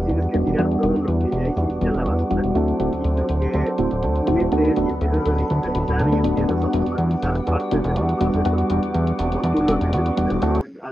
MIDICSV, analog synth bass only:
0, 0, Header, 1, 2, 480
1, 0, Start_track
1, 0, Key_signature, 1, "minor"
1, 0, Tempo, 491803
1, 571, Time_signature, 4, 2, 24, 8
1, 10356, End_track
2, 0, Start_track
2, 0, Title_t, "Analog synth bass"
2, 0, Program_c, 0, 38
2, 0, Note_on_c, 0, 28, 95
2, 90, Note_on_c, 0, 40, 85
2, 105, Note_off_c, 0, 28, 0
2, 263, Note_off_c, 0, 40, 0
2, 334, Note_on_c, 0, 28, 91
2, 421, Note_off_c, 0, 28, 0
2, 458, Note_on_c, 0, 28, 85
2, 537, Note_off_c, 0, 28, 0
2, 570, Note_on_c, 0, 40, 92
2, 743, Note_off_c, 0, 40, 0
2, 810, Note_on_c, 0, 28, 85
2, 899, Note_off_c, 0, 28, 0
2, 938, Note_on_c, 0, 40, 41
2, 1029, Note_off_c, 0, 40, 0
2, 1050, Note_on_c, 0, 40, 95
2, 1223, Note_off_c, 0, 40, 0
2, 1289, Note_on_c, 0, 28, 87
2, 1463, Note_off_c, 0, 28, 0
2, 1528, Note_on_c, 0, 40, 80
2, 1619, Note_off_c, 0, 40, 0
2, 1654, Note_on_c, 0, 28, 40
2, 1746, Note_off_c, 0, 28, 0
2, 1769, Note_on_c, 0, 28, 92
2, 1859, Note_off_c, 0, 28, 0
2, 1894, Note_on_c, 0, 28, 95
2, 2007, Note_on_c, 0, 40, 83
2, 2022, Note_off_c, 0, 28, 0
2, 2182, Note_off_c, 0, 40, 0
2, 2250, Note_on_c, 0, 28, 89
2, 2339, Note_off_c, 0, 28, 0
2, 2377, Note_on_c, 0, 28, 86
2, 2457, Note_off_c, 0, 28, 0
2, 2487, Note_on_c, 0, 38, 96
2, 2662, Note_off_c, 0, 38, 0
2, 2729, Note_on_c, 0, 26, 86
2, 2819, Note_off_c, 0, 26, 0
2, 2858, Note_on_c, 0, 38, 40
2, 2948, Note_off_c, 0, 38, 0
2, 2969, Note_on_c, 0, 38, 91
2, 3143, Note_off_c, 0, 38, 0
2, 3213, Note_on_c, 0, 26, 83
2, 3385, Note_off_c, 0, 26, 0
2, 3455, Note_on_c, 0, 38, 80
2, 3542, Note_off_c, 0, 38, 0
2, 3694, Note_on_c, 0, 26, 93
2, 3781, Note_off_c, 0, 26, 0
2, 3823, Note_on_c, 0, 26, 92
2, 3936, Note_on_c, 0, 38, 88
2, 3951, Note_off_c, 0, 26, 0
2, 4106, Note_off_c, 0, 38, 0
2, 4176, Note_on_c, 0, 26, 88
2, 4262, Note_off_c, 0, 26, 0
2, 4302, Note_on_c, 0, 26, 88
2, 4379, Note_off_c, 0, 26, 0
2, 4413, Note_on_c, 0, 38, 95
2, 4585, Note_off_c, 0, 38, 0
2, 4652, Note_on_c, 0, 26, 89
2, 4741, Note_off_c, 0, 26, 0
2, 4779, Note_on_c, 0, 38, 41
2, 4869, Note_off_c, 0, 38, 0
2, 4889, Note_on_c, 0, 38, 93
2, 5063, Note_off_c, 0, 38, 0
2, 5130, Note_on_c, 0, 26, 84
2, 5303, Note_off_c, 0, 26, 0
2, 5373, Note_on_c, 0, 38, 81
2, 5461, Note_off_c, 0, 38, 0
2, 5500, Note_on_c, 0, 26, 41
2, 5589, Note_off_c, 0, 26, 0
2, 5612, Note_on_c, 0, 26, 92
2, 5700, Note_off_c, 0, 26, 0
2, 5738, Note_on_c, 0, 26, 77
2, 5852, Note_on_c, 0, 38, 94
2, 5867, Note_off_c, 0, 26, 0
2, 6092, Note_on_c, 0, 26, 81
2, 6106, Note_off_c, 0, 38, 0
2, 6180, Note_off_c, 0, 26, 0
2, 6218, Note_on_c, 0, 26, 76
2, 6298, Note_off_c, 0, 26, 0
2, 6332, Note_on_c, 0, 40, 93
2, 6504, Note_off_c, 0, 40, 0
2, 6571, Note_on_c, 0, 28, 89
2, 6660, Note_off_c, 0, 28, 0
2, 6699, Note_on_c, 0, 40, 41
2, 6789, Note_off_c, 0, 40, 0
2, 6812, Note_on_c, 0, 40, 94
2, 6984, Note_off_c, 0, 40, 0
2, 7051, Note_on_c, 0, 28, 87
2, 7224, Note_off_c, 0, 28, 0
2, 7293, Note_on_c, 0, 40, 83
2, 7381, Note_off_c, 0, 40, 0
2, 7530, Note_on_c, 0, 28, 94
2, 7619, Note_off_c, 0, 28, 0
2, 7656, Note_on_c, 0, 28, 100
2, 7770, Note_on_c, 0, 40, 84
2, 7785, Note_off_c, 0, 28, 0
2, 7943, Note_off_c, 0, 40, 0
2, 8012, Note_on_c, 0, 28, 91
2, 8100, Note_off_c, 0, 28, 0
2, 8139, Note_on_c, 0, 28, 84
2, 8218, Note_off_c, 0, 28, 0
2, 8250, Note_on_c, 0, 40, 93
2, 8423, Note_off_c, 0, 40, 0
2, 8490, Note_on_c, 0, 28, 89
2, 8580, Note_off_c, 0, 28, 0
2, 8619, Note_on_c, 0, 40, 42
2, 8709, Note_off_c, 0, 40, 0
2, 8729, Note_on_c, 0, 40, 91
2, 8903, Note_off_c, 0, 40, 0
2, 8970, Note_on_c, 0, 28, 85
2, 9143, Note_off_c, 0, 28, 0
2, 9207, Note_on_c, 0, 40, 80
2, 9298, Note_off_c, 0, 40, 0
2, 9334, Note_on_c, 0, 28, 41
2, 9426, Note_off_c, 0, 28, 0
2, 9447, Note_on_c, 0, 28, 93
2, 9538, Note_off_c, 0, 28, 0
2, 9575, Note_on_c, 0, 28, 93
2, 9691, Note_on_c, 0, 40, 87
2, 9705, Note_off_c, 0, 28, 0
2, 9864, Note_off_c, 0, 40, 0
2, 9931, Note_on_c, 0, 28, 91
2, 10020, Note_off_c, 0, 28, 0
2, 10060, Note_on_c, 0, 28, 84
2, 10138, Note_off_c, 0, 28, 0
2, 10170, Note_on_c, 0, 38, 96
2, 10343, Note_off_c, 0, 38, 0
2, 10356, End_track
0, 0, End_of_file